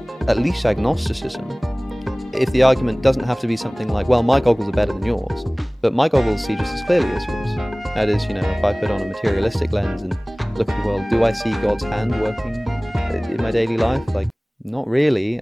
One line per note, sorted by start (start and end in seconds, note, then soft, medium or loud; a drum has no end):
0.00 1.60 D#3 medium
0.00 2.72 G3 medium
0.00 1.60 A#3 medium
0.00 1.59 F4 medium
0.08 0.15 G#4 medium
0.08 0.15 C5 medium
0.08 shaker medium
0.21 0.42 A#1 loud
0.21 0.41 G3 medium
0.21 0.42 A#3 medium
0.21 0.42 D#4 medium
0.21 0.42 F4 medium
0.21 kick medium
0.21 cross-stick medium
0.21 high conga medium
0.21 low conga medium
0.21 shaker soft
0.36 0.44 D#4 medium
0.36 0.43 G4 medium
0.36 cross-stick medium
0.36 high conga medium
0.36 shaker medium
0.49 0.82 A#1 medium
0.49 0.58 G4 medium
0.49 0.57 A#4 medium
0.49 low conga medium
0.49 shaker medium
0.65 shaker soft
0.77 0.98 G3 medium
0.77 0.98 A#3 medium
0.77 0.98 D#4 medium
0.77 0.86 D#4 medium
0.77 0.98 F4 medium
0.77 0.86 G4 medium
0.77 kick medium
0.77 high conga medium
0.93 1.14 D#2 loud
0.93 shaker medium
1.06 kick medium
1.06 cross-stick medium
1.06 shaker medium
1.22 1.29 D#4 medium
1.22 1.28 G4 medium
1.22 high conga medium
1.22 shaker medium
1.34 1.55 G3 medium
1.34 1.55 A#3 medium
1.34 1.55 D#4 medium
1.34 1.55 F4 medium
1.34 cross-stick medium
1.34 high conga medium
1.50 1.57 G4 medium
1.50 1.56 A#4 medium
1.50 shaker soft
1.62 2.31 G1 loud
1.62 2.75 D3 medium
1.62 2.03 G3 medium
1.62 2.75 A#3 medium
1.62 2.03 A#3 medium
1.62 2.03 D4 medium
1.62 2.75 G4 medium
1.62 2.03 G4 loud
1.62 1.71 A#4 medium
1.62 1.70 D5 medium
1.62 kick loud
1.62 low conga medium
1.62 shaker medium
1.78 high conga medium
1.78 shaker soft
1.91 1.99 G4 medium
1.91 1.99 A#4 medium
2.06 2.25 G3 medium
2.06 2.25 A#3 medium
2.06 2.25 D4 medium
2.06 2.25 G4 medium
2.06 2.13 G#4 medium
2.06 2.13 C5 medium
2.06 kick medium
2.06 cross-stick loud
2.06 high conga medium
2.06 shaker soft
2.19 shaker medium
2.35 2.42 A#4 medium
2.35 2.41 D5 medium
2.35 shaker medium
2.47 2.68 G1 medium
2.47 2.68 G3 medium
2.47 2.68 A#3 medium
2.47 2.68 D4 medium
2.47 2.68 G4 medium
2.47 kick loud
2.47 cross-stick loud
2.47 high conga medium
2.47 low conga medium
2.47 shaker soft
2.63 2.70 G4 medium
2.63 2.69 A#4 medium
2.63 cross-stick medium
2.63 high conga medium
2.63 shaker medium
2.75 3.17 F1 loud
2.75 3.88 C3 medium
2.75 3.88 F3 medium
2.75 3.02 G#3 medium
2.75 3.88 G#3 medium
2.75 3.02 C4 medium
2.75 5.56 F4 medium
2.75 3.02 F4 medium
2.75 3.02 G#4 loud
2.75 2.91 G#4 medium
2.75 2.90 C5 medium
2.75 low conga medium
2.75 shaker medium
2.91 shaker soft
3.04 3.24 G#3 medium
3.04 3.24 C4 medium
3.04 3.25 F4 medium
3.04 3.25 G#4 medium
3.04 kick medium
3.04 high conga medium
3.19 cross-stick loud
3.19 shaker medium
3.32 3.41 G#4 medium
3.32 3.40 C5 medium
3.32 shaker medium
3.48 high conga medium
3.48 shaker medium
3.60 3.81 G#3 medium
3.60 3.81 C4 medium
3.60 3.81 F4 medium
3.60 3.69 G4 medium
3.60 3.81 G#4 medium
3.60 3.68 A#4 medium
3.60 high conga medium
3.76 3.83 F4 medium
3.76 3.83 G#4 medium
3.76 shaker soft
3.88 4.21 D#2 loud
3.88 5.57 D#3 medium
3.88 5.57 G3 medium
3.88 4.29 A#3 medium
3.88 5.57 A#3 medium
3.88 4.29 D#4 medium
3.88 4.29 F4 medium
3.88 4.29 G4 loud
3.88 kick loud
3.88 low conga medium
3.88 shaker medium
4.04 high conga medium
4.04 shaker soft
4.17 4.26 D#4 medium
4.17 4.25 G4 medium
4.17 shaker medium
4.32 4.42 C2 medium
4.32 4.52 A#3 medium
4.32 4.52 D#4 medium
4.32 4.52 F4 medium
4.32 4.52 G4 medium
4.32 4.40 G4 soft
4.32 4.39 A#4 medium
4.32 kick medium
4.32 cross-stick loud
4.32 high conga medium
4.32 shaker soft
4.45 shaker medium
4.61 4.68 G4 medium
4.61 4.67 A#4 medium
4.61 shaker medium
4.73 4.95 A#1 loud
4.73 4.94 A#3 medium
4.73 4.94 D#4 medium
4.73 4.94 F4 medium
4.73 4.95 G4 medium
4.73 kick medium
4.73 cross-stick medium
4.73 high conga medium
4.73 low conga medium
4.73 shaker soft
4.89 4.96 G#4 medium
4.89 4.96 C5 medium
4.89 cross-stick medium
4.89 high conga medium
4.89 shaker medium
5.02 5.34 A#1 loud
5.02 5.11 G4 medium
5.02 5.10 A#4 medium
5.02 low conga medium
5.02 shaker medium
5.17 shaker soft
5.30 5.51 A#3 medium
5.30 5.51 D#4 medium
5.30 5.51 F4 medium
5.30 5.51 G4 medium
5.30 5.39 G4 medium
5.30 5.38 A#4 medium
5.30 kick medium
5.30 cross-stick medium
5.30 high conga medium
5.30 shaker soft
5.46 5.55 D#2 loud
5.46 shaker medium
5.59 kick loud
5.59 snare medium
6.15 6.48 G1 loud
6.15 6.28 G3 loud
6.15 6.55 A#3 loud
6.15 6.28 A#3 loud
6.15 6.55 D4 medium
6.15 6.28 D4 loud
6.15 6.56 G4 medium
6.15 6.28 A#4 loud
6.15 6.56 A#4 loud
6.15 6.24 A#4 medium
6.15 6.23 D5 medium
6.15 6.46 F5 loud
6.15 kick loud
6.15 crash loud
6.15 low conga medium
6.15 shaker medium
6.31 high conga medium
6.31 shaker soft
6.44 6.52 G4 medium
6.44 6.52 A#4 medium
6.44 7.03 G5 loud
6.59 7.01 F1 medium
6.59 6.78 A#3 medium
6.59 6.69 C4 medium
6.59 6.78 D4 medium
6.59 6.78 G4 medium
6.59 6.69 G#4 medium
6.59 6.66 G#4 medium
6.59 6.78 A#4 medium
6.59 6.69 C5 loud
6.59 6.66 C5 medium
6.59 kick loud
6.59 cross-stick loud
6.59 high conga medium
6.59 shaker soft
6.72 shaker medium
6.87 6.95 A#4 medium
6.87 6.94 D5 medium
6.87 shaker medium
7.00 7.13 G3 medium
7.00 7.21 A#3 medium
7.00 7.13 A#3 medium
7.00 7.13 D4 medium
7.00 7.21 D4 medium
7.00 7.21 G4 medium
7.00 7.13 A#4 loud
7.00 7.21 A#4 medium
7.00 7.60 G#5 loud
7.00 kick loud
7.00 cross-stick loud
7.00 clap loud
7.00 open hi-hat medium
7.00 high conga medium
7.00 low conga medium
7.00 shaker medium
7.16 7.25 G1 medium
7.16 7.23 G4 medium
7.16 7.22 A#4 medium
7.16 cross-stick loud
7.16 shaker medium
7.28 7.70 F1 loud
7.28 7.55 G#3 loud
7.28 7.55 C4 medium
7.28 7.55 F4 medium
7.28 7.55 G#4 loud
7.28 7.44 G#4 medium
7.28 7.43 C5 medium
7.28 low conga medium
7.28 shaker medium
7.44 mid tom medium
7.44 shaker soft
7.57 7.66 F3 medium
7.57 7.77 G#3 medium
7.57 7.66 G#3 medium
7.57 7.66 C4 medium
7.57 7.77 C4 medium
7.57 7.78 F4 medium
7.57 7.66 G#4 medium
7.57 7.78 G#4 medium
7.57 8.16 F5 loud
7.57 kick loud
7.57 high conga medium
7.72 cross-stick loud
7.72 shaker medium
7.85 8.06 F1 loud
7.85 7.94 G#4 medium
7.85 7.93 C5 medium
7.85 shaker medium
8.01 high conga medium
8.01 shaker medium
8.13 8.34 G#1 loud
8.13 8.34 G#3 medium
8.13 8.34 C4 medium
8.13 8.34 F4 medium
8.13 8.22 G4 medium
8.13 8.34 G#4 medium
8.13 8.21 A#4 medium
8.13 9.84 D#5 loud
8.13 mid tom medium
8.13 high conga medium
8.29 8.36 F4 medium
8.29 8.36 G#4 medium
8.29 shaker medium
8.41 8.74 D#2 loud
8.41 8.82 G3 medium
8.41 8.54 G3 loud
8.41 8.82 A#3 medium
8.41 8.54 A#3 loud
8.41 8.82 D#4 medium
8.41 8.54 F4 loud
8.41 8.82 F4 loud
8.41 8.54 A#4 loud
8.41 kick loud
8.41 low conga medium
8.41 shaker medium
8.57 high conga medium
8.57 shaker soft
8.70 8.79 D#4 medium
8.70 8.78 G4 medium
8.85 9.04 G3 medium
8.85 9.04 A#3 medium
8.85 8.96 C4 medium
8.85 9.05 D#4 medium
8.85 9.05 F4 medium
8.85 8.93 G4 medium
8.85 8.96 G#4 medium
8.85 8.92 A#4 medium
8.85 8.96 C5 loud
8.85 kick loud
8.85 cross-stick loud
8.85 high conga medium
8.85 shaker medium
8.98 shaker medium
9.14 9.21 G#4 medium
9.14 9.20 C5 medium
9.14 shaker medium
9.26 9.48 D#2 medium
9.26 9.47 G3 medium
9.26 9.39 G3 medium
9.26 9.47 A#3 medium
9.26 9.39 A#3 medium
9.26 9.47 D#4 medium
9.26 9.39 F4 medium
9.26 9.47 F4 medium
9.26 9.39 A#4 loud
9.26 kick loud
9.26 cross-stick loud
9.26 clap loud
9.26 open hi-hat medium
9.26 high conga medium
9.26 low conga medium
9.26 shaker medium
9.42 9.49 D#4 medium
9.42 9.49 G4 medium
9.42 cross-stick loud
9.42 shaker medium
9.55 9.87 D#2 loud
9.55 9.64 G4 medium
9.55 9.63 A#4 medium
9.55 low conga medium
9.55 shaker medium
9.70 mid tom medium
9.70 shaker soft
9.83 9.93 D#3 medium
9.83 10.04 G3 medium
9.83 9.93 G3 medium
9.83 10.04 A#3 medium
9.83 9.93 A#3 medium
9.83 10.04 D#4 medium
9.83 9.92 D#4 medium
9.83 10.04 F4 medium
9.83 9.93 G4 medium
9.83 9.91 G4 medium
9.83 kick loud
9.83 high conga medium
9.99 shaker medium
10.11 kick loud
10.11 cross-stick loud
10.11 shaker medium
10.27 10.34 D#4 medium
10.27 10.34 G4 medium
10.27 high conga medium
10.27 shaker medium
10.40 10.61 F1 medium
10.40 10.60 G3 medium
10.40 10.60 A#3 medium
10.40 10.61 D#4 medium
10.40 10.61 F4 medium
10.40 cross-stick loud
10.40 clap loud
10.40 mid tom loud
10.40 high conga medium
10.56 10.63 G4 medium
10.56 10.62 A#4 medium
10.56 shaker medium
10.68 11.01 G1 loud
10.68 11.08 G3 loud
10.68 10.81 G3 loud
10.68 11.08 A#3 medium
10.68 10.81 A#3 loud
10.68 10.81 D4 loud
10.68 11.08 D4 medium
10.68 11.08 G4 loud
10.68 10.81 A#4 loud
10.68 10.77 A#4 medium
10.68 10.76 D5 medium
10.68 10.99 A#5 loud
10.68 kick loud
10.68 low conga medium
10.68 shaker medium
10.84 high conga medium
10.84 shaker soft
10.97 11.05 G4 medium
10.97 11.04 A#4 medium
10.97 11.82 G5 loud
11.12 11.54 F1 medium
11.12 11.31 G3 medium
11.12 11.31 A#3 medium
11.12 11.22 C4 medium
11.12 11.31 D4 medium
11.12 11.31 G4 medium
11.12 11.22 G#4 medium
11.12 11.19 G#4 medium
11.12 11.22 C5 medium
11.12 11.19 C5 medium
11.12 kick loud
11.12 cross-stick loud
11.12 high conga loud
11.12 shaker medium
11.25 shaker medium
11.40 11.47 A#4 medium
11.40 11.47 D5 medium
11.40 shaker medium
11.53 11.74 G3 medium
11.53 11.66 G3 medium
11.53 11.74 A#3 medium
11.53 11.66 A#3 medium
11.53 11.66 D4 medium
11.53 11.74 D4 medium
11.53 11.74 G4 medium
11.53 11.66 A#4 loud
11.53 kick loud
11.53 cross-stick loud
11.53 clap loud
11.53 open hi-hat medium
11.53 high conga medium
11.53 low conga medium
11.53 shaker medium
11.69 11.78 G1 medium
11.69 11.76 G4 medium
11.69 11.75 A#4 medium
11.69 cross-stick loud
11.69 shaker medium
11.81 12.23 F1 loud
11.81 12.08 G#3 medium
11.81 12.08 C4 medium
11.81 12.08 F4 medium
11.81 12.08 G#4 loud
11.81 11.96 G#4 medium
11.81 11.96 C5 medium
11.81 12.08 F5 loud
11.81 low conga medium
11.81 shaker medium
11.97 mid tom medium
11.97 shaker soft
12.09 12.19 F3 medium
12.09 12.30 G#3 medium
12.09 12.19 G#3 medium
12.09 12.30 C4 medium
12.09 12.19 C4 medium
12.09 12.30 F4 medium
12.09 12.19 G#4 loud
12.09 12.30 G#4 medium
12.09 12.41 F5 medium
12.09 kick loud
12.09 high conga medium
12.25 cross-stick loud
12.25 shaker medium
12.38 12.59 F1 loud
12.38 12.46 G#4 medium
12.38 12.46 C5 medium
12.38 12.67 D#5 medium
12.38 shaker medium
12.54 high conga medium
12.54 shaker medium
12.66 12.87 G#1 loud
12.66 12.87 G#3 medium
12.66 12.87 C4 medium
12.66 12.87 F4 medium
12.66 12.75 G4 medium
12.66 12.87 G#4 medium
12.66 12.74 A#4 medium
12.66 12.81 F5 medium
12.66 mid tom loud
12.66 high conga medium
12.82 12.89 F4 medium
12.82 12.88 G#4 medium
12.82 13.35 F5 medium
12.82 shaker medium
12.94 13.27 D#2 loud
12.94 13.35 G3 medium
12.94 13.07 G3 loud
12.94 13.35 A#3 medium
12.94 13.07 A#3 loud
12.94 13.35 D#4 medium
12.94 13.07 F4 loud
12.94 13.35 F4 loud
12.94 13.07 A#4 loud
12.94 kick loud
12.94 low conga medium
12.94 shaker medium
13.10 high conga medium
13.10 shaker medium
13.23 13.31 D#4 medium
13.23 13.31 G4 medium
13.23 shaker medium
13.38 13.57 G3 medium
13.38 13.57 A#3 medium
13.38 13.49 C4 medium
13.38 13.57 D#4 medium
13.38 13.46 D#4 medium
13.38 13.58 F4 medium
13.38 13.45 G4 medium
13.38 13.49 G#4 medium
13.38 13.49 C5 medium
13.38 kick loud
13.38 cross-stick loud
13.38 high conga loud
13.38 shaker soft
13.51 shaker medium
13.67 13.74 G4 medium
13.67 13.73 A#4 medium
13.67 shaker medium
13.79 14.00 D#2 loud
13.79 14.00 G3 medium
13.79 13.92 G3 medium
13.79 13.92 A#3 medium
13.79 14.00 A#3 medium
13.79 14.00 D#4 medium
13.79 13.92 F4 medium
13.79 14.00 F4 medium
13.79 13.92 A#4 loud
13.79 kick loud
13.79 cross-stick medium
13.79 clap loud
13.79 open hi-hat medium
13.79 high conga medium
13.79 low conga medium
13.79 shaker medium
13.95 14.02 G4 medium
13.95 14.02 A#4 medium
13.95 cross-stick loud
13.95 shaker medium
14.08 14.30 D#2 loud
14.08 14.16 D#4 medium
14.08 14.16 G4 medium
14.08 low conga medium
14.08 shaker medium
14.23 mid tom medium
14.23 shaker soft